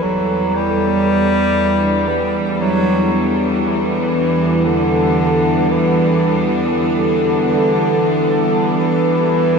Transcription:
Already playing: synth drone E2 E3, cello section E3 G3, synth texture A4
0.02 bass clarinet F#3
0.55 bass clarinet G3
0.84 cello section B3
1.75 cello section D4
2.08 bass clarinet E3
2.60 bass clarinet F#3
3.65 bass clarinet E3
4.65 bass clarinet D3
5.70 bass clarinet E3
6.73 bass clarinet D3
8.79 bass clarinet E3

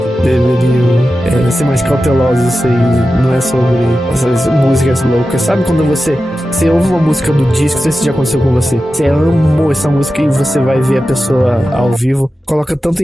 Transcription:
Already playing: string machine F3 C4 G4 A4, soft synth lead A4
0.06 synth arpeggio sound A2
0.19 synth arpeggio sound F2, soft synth lead C5
0.32 synth arpeggio sound F2
0.45 synth arpeggio sound C3
0.58 synth arpeggio sound F3
0.71 synth arpeggio sound A3
0.84 synth arpeggio sound A2
0.97 synth arpeggio sound A2, soft synth lead D5
1.10 synth arpeggio sound F2
1.23 synth arpeggio sound F2, soft synth lead E5
1.36 synth arpeggio sound C3
1.49 synth arpeggio sound F3
1.62 synth arpeggio sound A3
1.75 synth arpeggio sound A2
1.88 synth arpeggio sound A2
2.01 synth arpeggio sound F2
2.14 synth arpeggio sound F2
2.27 synth arpeggio sound C3, soft synth lead F5
2.40 synth arpeggio sound F3
2.53 synth arpeggio sound A3
2.66 synth arpeggio sound A2
2.79 synth arpeggio sound A2, soft synth lead E5
2.93 synth arpeggio sound F2
3.06 synth arpeggio sound F2
3.19 synth arpeggio sound C3
3.32 synth arpeggio sound F3, soft synth lead C5
3.45 synth arpeggio sound A3
3.58 synth arpeggio sound A2
3.71 synth arpeggio sound A2
3.84 synth arpeggio sound F2, soft synth lead C5
3.97 synth arpeggio sound F2
4.10 synth arpeggio sound C3, soft synth lead E5
4.23 synth arpeggio sound F3
4.36 synth arpeggio sound A3
4.49 synth arpeggio sound A2
4.62 synth arpeggio sound A2
4.75 synth arpeggio sound F2
4.88 synth arpeggio sound F2
5.01 synth arpeggio sound C3
5.14 synth arpeggio sound F3, soft synth lead A#4
5.27 synth arpeggio sound A3
5.40 synth arpeggio sound A2, soft synth lead C5
5.53 synth arpeggio sound A2
5.66 synth arpeggio sound F2
5.79 synth arpeggio sound F2
5.92 synth arpeggio sound C3
6.06 synth arpeggio sound F3
6.19 synth arpeggio sound A3
6.32 synth arpeggio sound A2
6.45 synth arpeggio sound A2, soft synth lead D5
6.58 synth arpeggio sound F2
6.71 synth arpeggio sound F2
6.84 synth arpeggio sound C3, soft synth lead C5
6.97 synth arpeggio sound F3
7.10 synth arpeggio sound A3
7.23 synth arpeggio sound A2, soft synth lead A#4
7.36 synth arpeggio sound A2
7.49 synth arpeggio sound F2, soft synth lead A4
7.62 synth arpeggio sound F2
7.75 synth arpeggio sound C3
7.88 synth arpeggio sound F3
8.01 synth arpeggio sound A3
8.14 synth arpeggio sound A2
8.27 synth arpeggio sound A2
8.40 synth arpeggio sound F2
8.53 synth arpeggio sound F2
8.66 synth arpeggio sound C3
8.79 synth arpeggio sound F3
8.93 synth arpeggio sound C3
9.06 synth arpeggio sound F2, soft synth lead A#4
9.19 synth arpeggio sound F2
9.32 synth arpeggio sound A2, soft synth lead C5
9.45 synth arpeggio sound F2
9.58 synth arpeggio sound G2, string machine G3, soft synth lead D5
9.71 synth arpeggio sound G2
9.84 synth arpeggio sound D3
9.88 string machine A#4
9.93 synth arpeggio sound G3, string machine D4
10.10 synth arpeggio sound A#3
10.23 synth arpeggio sound A#2
10.36 synth arpeggio sound A#2, soft synth lead E5
10.49 synth arpeggio sound G2
10.60 synth arpeggio sound G2, soft synth lead D5, string machine A5
10.75 synth arpeggio sound D3
10.88 synth arpeggio sound G3
11.01 synth arpeggio sound A#3
11.14 synth arpeggio sound A#2
11.27 synth arpeggio sound A#2
11.40 synth arpeggio sound G2
11.53 synth arpeggio sound G2
11.66 synth arpeggio sound D3, soft synth lead A#4
11.79 synth arpeggio sound G3
11.92 synth arpeggio sound A#3

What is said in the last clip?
deveriam é, ser mais cautelosos, assim, não é sobre essas músicas loucas. Sabe quando você, você ouve uma música do disco, não sei se já aconteceu com você, você amou essa música e você vai ver a pessoa ao vivo, coloca tanto